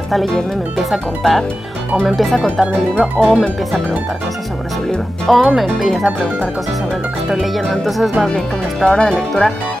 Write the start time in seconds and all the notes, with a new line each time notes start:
0.02 F1 F2
0.27 F3 A3 C4 F4
0.40 C4 F4
0.52 C2 E2
0.65 A4
0.77 F2 A3 C4 F4 C5
0.91 F5
1.01 G1 G2 G5
1.15 B5
1.25 G1 D3 G3 B3 D4 G4
1.50 A1 A2 D5
1.64 G4
1.75 B1 B2 G3 B3 D4 B4
1.89 D5
1.99 C2 C3 E5
2.13 G5
2.24 E3 G3 C4 E4 B5
2.37 A5
2.48 G2 G5
2.62 G#5
2.73 E3 G3 C4 E4 A5
2.86 C4 E4 B5
2.97 C2 C3 C6
3.11 B5
3.21 E3 G3 C4 E4 A5
3.36 G#5
3.46 D2 G2 G5
3.60 C5
3.71 E2 E3 G3 C4 E4 E5
3.84 G5
3.95 F2 A5
4.09 G5
4.20 F3 A3 C4 F4 F5
4.34 F5
4.45 C2 C3
4.69 F3 A3 C4 F4
4.94 F2
5.18 F3 A3 C4 F4
5.32 B5
5.43 C2 C3 C6
5.57 F5
5.67 F3 A3 C4 F4 A5
5.81 C6
5.92 G2 B5
6.06 A5
6.16 D3 G3 B3 D4 G4 G5
6.30 F5
6.41 A1 D3 G5
6.54 F5
6.66 B1 D3 G3 B3 D4 G4 E5
6.79 D#5
6.90 C2 C3 E5
7.04 F5
7.15 E3 G3 C4 E4 E5
7.28 D5
7.39 G2 E5
7.63 E3 G3 C4 E4
7.88 C2 C3 D4
8.02 G3
8.13 A1 E3 G3 C4 D4 E4 G4 D5 G5
8.26 D4 D5
8.37 B1 G2 G3 C5
8.50 G4 D5
8.62 C2 E3 G3 C4 D4 E4 D5 E5 G5
8.75 G3 F5
8.87 D2 D3 D4 F#5
9.00 D4 D5
9.11 D3 A3 D4 F#4 D5 A5
9.24 A3 D4 F#4
9.36 A1 G2 D4 D5
9.48 D4 F#5
9.60 F#2 A3 D4 F#4 D5 A5 B5
9.73 D4 G#5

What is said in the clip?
está leyendo y me empieza a contar. O me empieza a contar del libro, o me empieza a preguntar cosas sobre su libro. O me empieza a preguntar cosas sobre lo que estoy leyendo. Entonces, más bien, como nuestra hora de lectura,